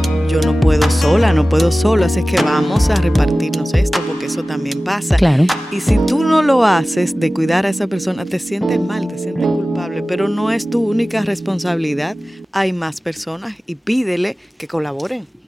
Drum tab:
HH |x-x-x---x---x-xx|x-x-x---x---x-xx|----------------|----------------|
CP |----x-------x---|----x-------x---|----------------|----------------|
BD |---o----------o-|o--o------o---o-|----------------|----------------|